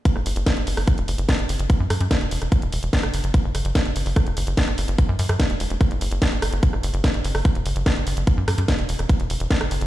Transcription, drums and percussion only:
0.05 kick, closed hi-hat
0.16 cross-stick
0.26 open hi-hat
0.36 closed hi-hat
0.46 kick, snare, closed hi-hat
0.57 closed hi-hat
0.67 open hi-hat
0.77 cross-stick, open hi-hat
0.88 kick, closed hi-hat
0.98 closed hi-hat
1.08 open hi-hat
1.18 closed hi-hat
1.29 kick, cross-stick, snare, closed hi-hat
1.39 closed hi-hat
1.49 open hi-hat
1.59 closed hi-hat
1.70 kick, closed hi-hat
1.90 cross-stick, open hi-hat
2.01 closed hi-hat
2.11 kick, snare, closed hi-hat
2.21 closed hi-hat
2.31 open hi-hat
2.42 cross-stick, closed hi-hat
2.52 kick, closed hi-hat
2.62 closed hi-hat
2.72 open hi-hat
2.83 closed hi-hat
2.93 kick, snare, closed hi-hat
3.03 cross-stick, closed hi-hat
3.14 open hi-hat
3.24 closed hi-hat
3.34 kick, closed hi-hat
3.55 cross-stick, open hi-hat
3.65 closed hi-hat
3.75 kick, snare, closed hi-hat
3.85 closed hi-hat
3.96 open hi-hat
4.06 open hi-hat
4.16 kick, cross-stick, closed hi-hat
4.27 closed hi-hat
4.37 open hi-hat
4.47 closed hi-hat
4.57 kick, snare, closed hi-hat
4.68 cross-stick, closed hi-hat
4.78 open hi-hat
4.88 closed hi-hat
4.98 kick, closed hi-hat
5.19 open hi-hat
5.29 cross-stick, closed hi-hat
5.40 kick, snare, closed hi-hat
5.50 closed hi-hat
5.60 open hi-hat
5.70 closed hi-hat
5.81 kick, cross-stick, closed hi-hat
5.91 closed hi-hat
6.01 open hi-hat
6.11 closed hi-hat
6.22 kick, snare, closed hi-hat
6.32 closed hi-hat
6.42 cross-stick, open hi-hat
6.53 closed hi-hat
6.63 kick, closed hi-hat
6.73 cross-stick
6.83 open hi-hat
6.94 closed hi-hat
7.04 kick, snare, closed hi-hat
7.14 closed hi-hat
7.25 open hi-hat
7.35 cross-stick, open hi-hat
7.45 kick, closed hi-hat
7.55 closed hi-hat
7.66 open hi-hat
7.76 closed hi-hat
7.86 kick, cross-stick, snare, closed hi-hat
7.96 closed hi-hat
8.07 open hi-hat
8.17 closed hi-hat
8.27 kick, closed hi-hat
8.48 cross-stick, open hi-hat
8.58 closed hi-hat
8.68 kick, snare, closed hi-hat
8.79 closed hi-hat
8.89 open hi-hat
8.99 cross-stick, closed hi-hat
9.09 kick, closed hi-hat
9.20 closed hi-hat
9.30 open hi-hat
9.40 closed hi-hat
9.51 kick, snare, closed hi-hat
9.61 cross-stick, closed hi-hat
9.71 open hi-hat
9.81 closed hi-hat

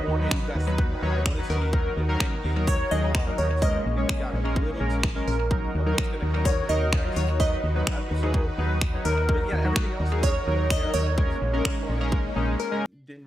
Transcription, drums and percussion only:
0.31 finger snap, kick
0.78 kick
1.26 finger snap, kick
1.73 kick
2.20 finger snap, kick
2.67 kick
3.15 finger snap, kick
3.62 kick
4.09 finger snap, kick
4.56 kick
5.03 finger snap, kick
5.51 kick
5.98 finger snap, kick
6.45 kick
6.93 finger snap, kick
7.40 kick
7.87 finger snap, kick
8.34 kick
8.81 finger snap, kick
9.29 kick
9.76 finger snap, kick
10.23 kick
10.70 finger snap, kick
11.18 kick
11.65 finger snap, kick
12.12 kick

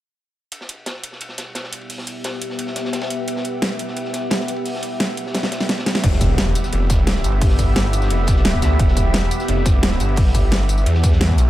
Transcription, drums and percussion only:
0.52 closed hi-hat, ride
0.61 snare
0.69 closed hi-hat, ride
0.86 snare, closed hi-hat, ride
1.03 closed hi-hat, ride
1.12 snare
1.21 closed hi-hat, ride
1.29 snare
1.38 snare, closed hi-hat, ride
1.55 snare, closed hi-hat, ride
1.64 snare
1.73 closed hi-hat, ride
1.81 ride
1.90 closed hi-hat, open hi-hat
1.98 snare
2.07 closed hi-hat, ride
2.24 snare, closed hi-hat, ride
2.42 closed hi-hat, ride
2.50 snare
2.59 closed hi-hat, ride
2.67 snare
2.76 snare, closed hi-hat, ride
2.85 snare
2.93 snare, closed hi-hat, ride
3.01 snare, ride
3.10 closed hi-hat, ride
3.28 closed hi-hat, ride
3.36 snare
3.44 closed hi-hat, ride
3.62 snare, closed hi-hat, ride
3.79 closed hi-hat, ride
3.88 snare
3.97 closed hi-hat, ride
4.05 snare
4.13 snare, closed hi-hat, ride
4.31 snare, closed hi-hat, ride
4.40 snare
4.48 closed hi-hat, ride
4.56 ride
4.65 closed hi-hat, open hi-hat
4.75 snare
4.82 closed hi-hat, ride
5.00 snare, closed hi-hat, ride
5.17 closed hi-hat, ride
5.26 snare
5.34 snare, closed hi-hat, ride
5.43 snare, ride
5.52 snare, closed hi-hat, ride
5.60 snare
5.69 snare, closed hi-hat, ride
5.78 snare, ride
5.86 snare, closed hi-hat, ride
5.95 snare, ride
6.04 kick, closed hi-hat, crash, ride
6.13 snare
6.21 kick, closed hi-hat, ride, tambourine
6.38 snare, closed hi-hat, ride
6.55 closed hi-hat, ride, tambourine
6.64 snare, tambourine
6.72 closed hi-hat, ride
6.90 kick, snare, closed hi-hat, ride, tambourine
7.07 snare, closed hi-hat, ride
7.16 snare
7.24 closed hi-hat, ride, tambourine
7.32 ride
7.41 kick, closed hi-hat, open hi-hat
7.50 snare
7.59 kick, closed hi-hat, ride, tambourine
7.76 snare, closed hi-hat, ride
7.93 closed hi-hat, ride, tambourine
8.02 snare, tambourine
8.10 closed hi-hat, ride
8.27 kick, snare, closed hi-hat, ride, tambourine
8.36 snare
8.45 snare, closed hi-hat, ride
8.54 kick
8.62 snare, closed hi-hat, ride, tambourine
8.79 kick, closed hi-hat, ride
8.88 snare
8.97 kick, closed hi-hat, ride, tambourine
9.14 snare, closed hi-hat, ride
9.31 closed hi-hat, ride, tambourine
9.40 snare, tambourine
9.48 closed hi-hat, ride
9.65 kick, snare, closed hi-hat, ride, tambourine
9.83 snare, closed hi-hat, ride
9.91 snare
10.00 closed hi-hat, ride, tambourine
10.09 ride
10.16 kick, closed hi-hat, open hi-hat
10.27 snare
10.34 kick, closed hi-hat, ride, tambourine
10.52 snare, closed hi-hat, ride
10.69 closed hi-hat, ride, tambourine
10.78 tambourine
10.86 closed hi-hat, ride
10.94 snare
11.03 kick, snare, closed hi-hat, ride, tambourine
11.12 snare
11.21 snare, closed hi-hat, ride
11.29 kick, snare
11.38 closed hi-hat, ride, tambourine

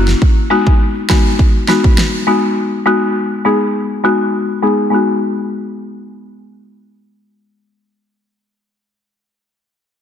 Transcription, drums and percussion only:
0.08 snare
0.22 kick
0.67 kick
1.10 kick, snare
1.39 kick
1.68 snare
1.84 kick
1.98 snare

